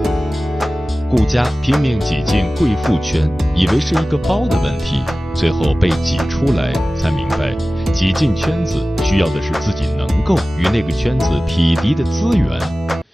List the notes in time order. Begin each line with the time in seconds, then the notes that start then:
Already playing: A3 C#4
0.02 D2 D3 D4 F#4 A4, kick
0.06 F#5
0.32 D4, tambourine
0.61 A3, clap
0.88 D2, tambourine
1.17 D2 D3, kick
1.45 F#4, clap, tambourine
1.73 A3, clap
1.99 A1 A3 D4 F#4 A4 F#5, tambourine
2.25 D2 D3 C#4 F#4 B4 F#5, kick
2.30 D4 F#4
2.56 D4, tambourine
2.84 B3, clap
3.12 D2, tambourine
3.39 D2 D3, kick
3.67 F#4, clap, tambourine
3.94 B3, clap
4.22 B1 B3 D4 F#4 B4 E5, tambourine
4.49 E1 E2 E4 G#4 B4, kick
4.53 G#5
4.79 B3, tambourine
5.07 E3, clap
5.34 E1, tambourine
5.63 E1 E2, kick
5.90 E4, clap, tambourine
6.19 E3, clap
6.46 B1 G#3, tambourine
6.73 E1 E3 E4 A4 C#5 A5, kick
7.02 C#4, tambourine
7.30 A3, clap
7.58 E1, tambourine
7.86 E1 E3, kick
8.15 E4, clap, tambourine
8.42 A3, clap
8.71 A1 A3, tambourine
8.97 D2 D3 F#4 A4 D5 A5, kick
9.25 D4, tambourine
9.54 A3, clap
9.81 D2, tambourine
10.09 D2 D3, kick
10.37 F#4, clap, tambourine
10.64 A3, clap
10.91 B1 A3, tambourine
11.19 E2 E4 G#4 B4, kick
11.23 G#5
11.49 B3, tambourine
11.75 E3, clap
12.04 E2, tambourine
12.32 E2, kick
12.60 E4, clap, tambourine
12.90 E3, clap